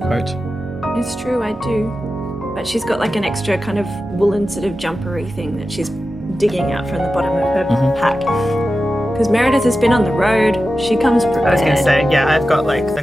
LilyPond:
<<
  \new Staff \with { instrumentName = "Grand piano" } { \time 4/4 \key des \major \tempo 4 = 74 <ges' des'' ges''>4 <ees'' bes'' ees'''>4 <des'' bes'' des'''>4 <c'' c'''>8 <bes' bes''>8 | <aes' f'' aes''>2. r4 | <aes' des'' f''>8 ges''16 bes''16 <des'' f'' aes''>4 <f'' aes'' des'''>4. c'''8 | <ees'' ges'' bes''>4. aes''16 f''16 <des'' ees'' ges''>4. r8 | }
  \new Staff \with { instrumentName = "Grand piano" } { \clef bass \time 4/4 \key des \major ges,,8 <ges bes des'>8 <ges bes des'>8 <ges bes des'>8 des,8 <ges bes des'>8 <ges bes des'>8 <ges bes des'>8 | aes,,8 <f aes des'>8 <f aes des'>8 <f aes des'>8 aes,,8 <ees aes c'>8 <ees aes c'>8 <ees aes c'>8 | \tuplet 3/2 { des,8 f8 des'8 f'8 des'8 f8 aes,8 f8 des'8 f'8 des'8 f8 } | \tuplet 3/2 { des,8 ges8 ees'8 ges'8 ees'8 ges8 des,8 des8 ees'8 ges'8 ees'8 ges8 } | }
  \new Staff \with { instrumentName = "Bassoon" } { \time 4/4 \key des \major r1 | r1 | des'2 bes8 aes8 bes8 aes8 | bes8 ges8 bes4 des'8 c'8 bes8 aes8 | }
>>